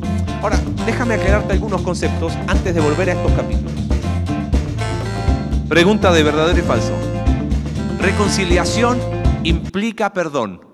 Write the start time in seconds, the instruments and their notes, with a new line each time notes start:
0.03 fingered electric bass F2, clean electric guitar E3 A3 F4, muted clean electric guitar stroke, open hi-hat, high conga, low conga, shekere
0.17 muted clean electric guitar stroke, closed hi-hat, shekere
0.27 fingered electric bass D2, clean electric guitar D3 A3 F4, muted clean electric guitar stroke, closed hi-hat, shekere
0.41 muted clean electric guitar stroke, snare, closed hi-hat, shekere
0.52 fingered electric bass D2, clean electric guitar E3, muted clean electric guitar stroke, kick, snare, closed hi-hat, shekere
0.65 fingered electric bass A1, clean electric guitar D3, high conga, low conga, shekere
0.77 baritone saxophone G3, clean electric guitar A3 C4 F4, closed hi-hat, high conga, shekere
0.90 clean electric guitar F3, muted clean electric guitar stroke, shekere
1.02 baritone saxophone F3, muted clean electric guitar stroke, closed hi-hat, shekere
1.15 clean electric guitar F3 C4 F4, snare, shekere
1.27 fingered electric bass D2, clean electric guitar C3 A3 C4 F4, kick, closed hi-hat, low conga, shekere
1.41 muted clean electric guitar stroke, high conga, shekere
1.52 clean electric guitar D3, muted clean electric guitar stroke, kick, closed hi-hat, high conga, shekere
1.67 snare, shekere
1.77 clean electric guitar F3, muted clean electric guitar stroke, closed hi-hat, shekere
1.91 high conga, shekere
2.02 fingered electric bass F2, clean electric guitar E3 A3 C4 F4, snare, open hi-hat, high conga, low conga, shekere
2.15 clean electric guitar F3, muted clean electric guitar stroke, closed hi-hat, shekere
2.27 fingered electric bass D2, clean electric guitar A3 C4 F4, closed hi-hat, shekere
2.41 clean electric guitar G3, muted clean electric guitar stroke, closed hi-hat, shekere
2.53 fingered electric bass D2, muted clean electric guitar stroke, kick, snare, closed hi-hat, shekere
2.65 fingered electric bass A1, clean electric guitar F3, high conga, low conga, shekere
2.77 clean electric guitar E3 A3 C4 F4, baritone saxophone G3, closed hi-hat, high conga, shekere
2.90 muted clean electric guitar stroke, shekere
3.02 clean electric guitar D3, baritone saxophone F3, muted clean electric guitar stroke, closed hi-hat, shekere
3.15 clean electric guitar C4 F4, closed hi-hat, high conga, shekere
3.27 fingered electric bass D2, clean electric guitar C3 A3 C4 F4, kick, closed hi-hat, low conga, shekere
3.41 clean electric guitar D3, muted clean electric guitar stroke, high conga, shekere
3.52 muted clean electric guitar stroke, kick, closed hi-hat, high conga, shekere
3.66 clean electric guitar E3, snare, shekere
3.77 muted clean electric guitar stroke, closed hi-hat, high conga, shekere
3.89 clean electric guitar F3, kick, snare, closed hi-hat, high conga, shekere
4.02 fingered electric bass F2, clean electric guitar E3 A3 C4 F4, snare, open hi-hat, high conga, low conga, shekere
4.15 muted clean electric guitar stroke, closed hi-hat, shekere
4.26 fingered electric bass D2, clean electric guitar D3 A3 C4 F4, closed hi-hat, high conga, shekere
4.37 muted clean electric guitar stroke, closed hi-hat, high conga
4.42 high conga, shekere
4.53 fingered electric bass D2, clean electric guitar E3, muted clean electric guitar stroke, kick, snare, closed hi-hat, shekere
4.60 low conga
4.66 fingered electric bass A1, clean electric guitar D3, snare, low conga, shekere
4.77 clean electric guitar A3 F4, baritone saxophone A3, closed hi-hat, shekere
4.85 low conga
4.90 clean electric guitar F3, muted clean electric guitar stroke, snare, low conga, shekere
5.00 muted clean electric guitar stroke, open hi-hat, low conga, shekere
5.05 baritone saxophone G3
5.15 clean electric guitar C4 F4, muted clean electric guitar stroke, low conga, shekere
5.26 fingered electric bass D2, clean electric guitar C3 A3 C4 F4, reed electric piano F3 A3 C4 E4, kick, closed hi-hat, low conga, shekere
5.39 muted clean electric guitar stroke, high conga, shekere
5.51 clean electric guitar D3, muted clean electric guitar stroke, kick, closed hi-hat, high conga, shekere
5.66 shekere
5.77 reed electric piano F3 A3 C4 E4, baritone saxophone G3, muted clean electric guitar stroke, closed hi-hat, high conga, shekere
5.91 shekere
6.01 fingered electric bass F2, reed electric piano F3 A3 C4 E4, clean electric guitar A3 C4 F4, baritone saxophone A3, muted clean electric guitar stroke, open hi-hat, high conga, low conga, shekere
6.14 clean electric guitar F3, muted clean electric guitar stroke, closed hi-hat, shekere
6.25 fingered electric bass D2, clean electric guitar A3 C4 F4, closed hi-hat, shekere
6.39 muted clean electric guitar stroke, snare, closed hi-hat, shekere
6.50 fingered electric bass D2, muted clean electric guitar stroke, kick, snare, closed hi-hat, shekere
6.56 baritone saxophone F3
6.64 fingered electric bass A1, reed electric piano F3 A3 C4 D4, clean electric guitar F3, snare, high conga, low conga, shekere
6.74 clean electric guitar A3 C4 F4, closed hi-hat, high conga, shekere
6.88 muted clean electric guitar stroke, shekere
7.01 clean electric guitar D3, muted clean electric guitar stroke, closed hi-hat, shekere
7.13 clean electric guitar C4 F4, closed hi-hat, high conga, shekere
7.25 fingered electric bass D2, clean electric guitar C3 A3 C4 F4, reed electric piano F3 A3 C4 E4, kick, closed hi-hat, low conga, shekere
7.38 clean electric guitar D3, muted clean electric guitar stroke, high conga, shekere
7.50 muted clean electric guitar stroke, kick, snare, closed hi-hat, high conga, shekere
7.63 clean electric guitar E3, snare, shekere
7.75 reed electric piano F3 A3 C4 E4, baritone saxophone G3, muted clean electric guitar stroke, closed hi-hat, high conga, shekere
7.88 clean electric guitar F3, closed hi-hat, high conga, shekere
8.00 fingered electric bass F2, clean electric guitar E3 A3 C4 F4, reed electric piano F3 A3 C4 E4, baritone saxophone A3, open hi-hat, high conga, shekere
8.12 muted clean electric guitar stroke, closed hi-hat, shekere
8.24 fingered electric bass D2, clean electric guitar D3 A3 C4 F4, closed hi-hat, shekere
8.37 muted clean electric guitar stroke, closed hi-hat, shekere
8.49 fingered electric bass D2, clean electric guitar E3, baritone saxophone F3, muted clean electric guitar stroke, kick, snare, closed hi-hat, shekere
8.63 fingered electric bass A1, clean electric guitar D3, reed electric piano F3 A3 C4 E4, snare, high conga, low conga, shekere
8.74 clean electric guitar A3 C4 F4, snare, closed hi-hat, high conga, shekere
8.87 muted clean electric guitar stroke, snare, shekere
8.98 muted clean electric guitar stroke, closed hi-hat, shekere
9.11 clean electric guitar F3 C4 F4, shekere
9.24 fingered electric bass D2, clean electric guitar C3 A3 C4 F4, reed electric piano F3 A3 C4 E4, kick, closed hi-hat, low conga, shekere
9.37 muted clean electric guitar stroke, high conga, shekere
9.48 clean electric guitar D3, muted clean electric guitar stroke, kick, closed hi-hat, high conga, shekere
9.63 snare, shekere